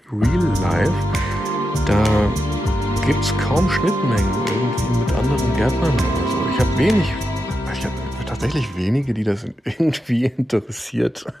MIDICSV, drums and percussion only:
0, 0, Header, 1, 2, 480
1, 0, Start_track
1, 0, Tempo, 606061
1, 185, Time_signature, 4, 2, 24, 8
1, 8386, End_track
2, 0, Start_track
2, 0, Title_t, "Drums"
2, 184, Note_on_c, 9, 36, 94
2, 194, Note_on_c, 9, 69, 40
2, 263, Note_off_c, 9, 36, 0
2, 273, Note_off_c, 9, 69, 0
2, 321, Note_on_c, 9, 69, 27
2, 400, Note_off_c, 9, 69, 0
2, 425, Note_on_c, 9, 63, 59
2, 428, Note_on_c, 9, 64, 83
2, 439, Note_on_c, 9, 69, 72
2, 505, Note_off_c, 9, 63, 0
2, 507, Note_off_c, 9, 64, 0
2, 518, Note_off_c, 9, 69, 0
2, 561, Note_on_c, 9, 69, 31
2, 640, Note_off_c, 9, 69, 0
2, 675, Note_on_c, 9, 69, 40
2, 754, Note_off_c, 9, 69, 0
2, 800, Note_on_c, 9, 69, 28
2, 879, Note_off_c, 9, 69, 0
2, 903, Note_on_c, 9, 36, 104
2, 909, Note_on_c, 9, 26, 79
2, 916, Note_on_c, 9, 69, 76
2, 982, Note_off_c, 9, 36, 0
2, 988, Note_off_c, 9, 26, 0
2, 995, Note_off_c, 9, 69, 0
2, 1038, Note_on_c, 9, 69, 28
2, 1117, Note_off_c, 9, 69, 0
2, 1153, Note_on_c, 9, 69, 41
2, 1232, Note_off_c, 9, 69, 0
2, 1383, Note_on_c, 9, 36, 101
2, 1385, Note_on_c, 9, 63, 61
2, 1389, Note_on_c, 9, 64, 78
2, 1392, Note_on_c, 9, 69, 74
2, 1462, Note_off_c, 9, 36, 0
2, 1465, Note_off_c, 9, 63, 0
2, 1468, Note_off_c, 9, 64, 0
2, 1471, Note_off_c, 9, 69, 0
2, 1516, Note_on_c, 9, 69, 30
2, 1595, Note_off_c, 9, 69, 0
2, 1627, Note_on_c, 9, 26, 75
2, 1633, Note_on_c, 9, 69, 40
2, 1706, Note_off_c, 9, 26, 0
2, 1713, Note_off_c, 9, 69, 0
2, 1741, Note_on_c, 9, 64, 77
2, 1746, Note_on_c, 9, 36, 57
2, 1820, Note_off_c, 9, 64, 0
2, 1825, Note_off_c, 9, 36, 0
2, 1872, Note_on_c, 9, 69, 77
2, 1951, Note_off_c, 9, 69, 0
2, 1996, Note_on_c, 9, 69, 34
2, 2076, Note_off_c, 9, 69, 0
2, 2102, Note_on_c, 9, 36, 115
2, 2111, Note_on_c, 9, 69, 41
2, 2181, Note_off_c, 9, 36, 0
2, 2190, Note_off_c, 9, 69, 0
2, 2232, Note_on_c, 9, 69, 28
2, 2312, Note_off_c, 9, 69, 0
2, 2344, Note_on_c, 9, 63, 65
2, 2345, Note_on_c, 9, 64, 82
2, 2349, Note_on_c, 9, 69, 73
2, 2423, Note_off_c, 9, 63, 0
2, 2425, Note_off_c, 9, 64, 0
2, 2428, Note_off_c, 9, 69, 0
2, 2469, Note_on_c, 9, 69, 32
2, 2548, Note_off_c, 9, 69, 0
2, 2584, Note_on_c, 9, 69, 44
2, 2664, Note_off_c, 9, 69, 0
2, 2710, Note_on_c, 9, 69, 29
2, 2790, Note_off_c, 9, 69, 0
2, 2815, Note_on_c, 9, 63, 78
2, 2821, Note_on_c, 9, 36, 100
2, 2823, Note_on_c, 9, 69, 72
2, 2894, Note_off_c, 9, 63, 0
2, 2900, Note_off_c, 9, 36, 0
2, 2902, Note_off_c, 9, 69, 0
2, 2950, Note_on_c, 9, 69, 30
2, 3029, Note_off_c, 9, 69, 0
2, 3069, Note_on_c, 9, 69, 43
2, 3148, Note_off_c, 9, 69, 0
2, 3297, Note_on_c, 9, 63, 63
2, 3302, Note_on_c, 9, 36, 107
2, 3308, Note_on_c, 9, 69, 79
2, 3376, Note_off_c, 9, 63, 0
2, 3381, Note_off_c, 9, 36, 0
2, 3387, Note_off_c, 9, 69, 0
2, 3431, Note_on_c, 9, 69, 34
2, 3510, Note_off_c, 9, 69, 0
2, 3540, Note_on_c, 9, 26, 74
2, 3547, Note_on_c, 9, 69, 43
2, 3620, Note_off_c, 9, 26, 0
2, 3626, Note_off_c, 9, 69, 0
2, 3782, Note_on_c, 9, 36, 60
2, 3786, Note_on_c, 9, 69, 82
2, 3861, Note_off_c, 9, 36, 0
2, 3865, Note_off_c, 9, 69, 0
2, 3912, Note_on_c, 9, 69, 33
2, 3991, Note_off_c, 9, 69, 0
2, 4021, Note_on_c, 9, 36, 113
2, 4025, Note_on_c, 9, 69, 43
2, 4100, Note_off_c, 9, 36, 0
2, 4104, Note_off_c, 9, 69, 0
2, 4149, Note_on_c, 9, 69, 29
2, 4229, Note_off_c, 9, 69, 0
2, 4259, Note_on_c, 9, 64, 78
2, 4262, Note_on_c, 9, 63, 56
2, 4264, Note_on_c, 9, 69, 81
2, 4338, Note_off_c, 9, 64, 0
2, 4341, Note_off_c, 9, 63, 0
2, 4343, Note_off_c, 9, 69, 0
2, 4390, Note_on_c, 9, 69, 32
2, 4469, Note_off_c, 9, 69, 0
2, 4508, Note_on_c, 9, 69, 43
2, 4587, Note_off_c, 9, 69, 0
2, 4632, Note_on_c, 9, 69, 31
2, 4711, Note_off_c, 9, 69, 0
2, 4741, Note_on_c, 9, 36, 102
2, 4742, Note_on_c, 9, 26, 73
2, 4749, Note_on_c, 9, 69, 79
2, 4820, Note_off_c, 9, 36, 0
2, 4821, Note_off_c, 9, 26, 0
2, 4828, Note_off_c, 9, 69, 0
2, 4874, Note_on_c, 9, 69, 34
2, 4953, Note_off_c, 9, 69, 0
2, 4992, Note_on_c, 9, 69, 42
2, 5072, Note_off_c, 9, 69, 0
2, 5217, Note_on_c, 9, 64, 83
2, 5218, Note_on_c, 9, 63, 66
2, 5222, Note_on_c, 9, 36, 110
2, 5228, Note_on_c, 9, 69, 80
2, 5296, Note_off_c, 9, 64, 0
2, 5297, Note_off_c, 9, 63, 0
2, 5301, Note_off_c, 9, 36, 0
2, 5307, Note_off_c, 9, 69, 0
2, 5356, Note_on_c, 9, 69, 32
2, 5435, Note_off_c, 9, 69, 0
2, 5463, Note_on_c, 9, 26, 73
2, 5470, Note_on_c, 9, 69, 41
2, 5543, Note_off_c, 9, 26, 0
2, 5550, Note_off_c, 9, 69, 0
2, 5586, Note_on_c, 9, 36, 58
2, 5593, Note_on_c, 9, 64, 70
2, 5665, Note_off_c, 9, 36, 0
2, 5672, Note_off_c, 9, 64, 0
2, 5711, Note_on_c, 9, 69, 86
2, 5790, Note_off_c, 9, 69, 0
2, 5832, Note_on_c, 9, 69, 34
2, 5911, Note_off_c, 9, 69, 0
2, 5943, Note_on_c, 9, 36, 108
2, 5947, Note_on_c, 9, 69, 44
2, 6022, Note_off_c, 9, 36, 0
2, 6026, Note_off_c, 9, 69, 0
2, 6069, Note_on_c, 9, 69, 28
2, 6148, Note_off_c, 9, 69, 0
2, 6179, Note_on_c, 9, 63, 67
2, 6183, Note_on_c, 9, 64, 69
2, 6186, Note_on_c, 9, 69, 80
2, 6258, Note_off_c, 9, 63, 0
2, 6262, Note_off_c, 9, 64, 0
2, 6265, Note_off_c, 9, 69, 0
2, 6310, Note_on_c, 9, 69, 33
2, 6389, Note_off_c, 9, 69, 0
2, 6428, Note_on_c, 9, 69, 43
2, 6507, Note_off_c, 9, 69, 0
2, 6554, Note_on_c, 9, 69, 31
2, 6633, Note_off_c, 9, 69, 0
2, 6659, Note_on_c, 9, 63, 78
2, 6663, Note_on_c, 9, 36, 106
2, 6667, Note_on_c, 9, 69, 76
2, 6738, Note_off_c, 9, 63, 0
2, 6742, Note_off_c, 9, 36, 0
2, 6746, Note_off_c, 9, 69, 0
2, 6790, Note_on_c, 9, 69, 34
2, 6869, Note_off_c, 9, 69, 0
2, 6909, Note_on_c, 9, 69, 41
2, 6988, Note_off_c, 9, 69, 0
2, 7138, Note_on_c, 9, 63, 63
2, 7142, Note_on_c, 9, 36, 109
2, 7150, Note_on_c, 9, 69, 78
2, 7218, Note_off_c, 9, 63, 0
2, 7221, Note_off_c, 9, 36, 0
2, 7229, Note_off_c, 9, 69, 0
2, 7275, Note_on_c, 9, 69, 34
2, 7355, Note_off_c, 9, 69, 0
2, 7385, Note_on_c, 9, 26, 74
2, 7391, Note_on_c, 9, 69, 45
2, 7464, Note_off_c, 9, 26, 0
2, 7471, Note_off_c, 9, 69, 0
2, 7621, Note_on_c, 9, 36, 58
2, 7631, Note_on_c, 9, 69, 81
2, 7700, Note_off_c, 9, 36, 0
2, 7711, Note_off_c, 9, 69, 0
2, 7753, Note_on_c, 9, 69, 36
2, 7832, Note_off_c, 9, 69, 0
2, 8386, End_track
0, 0, End_of_file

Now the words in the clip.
Real Life, da gibt es kaum Schnittmengen irgendwie mit anderen Gärtnern oder so. Ich habe wenig, ich habe tatsächlich wenige, die das irgendwie interessiert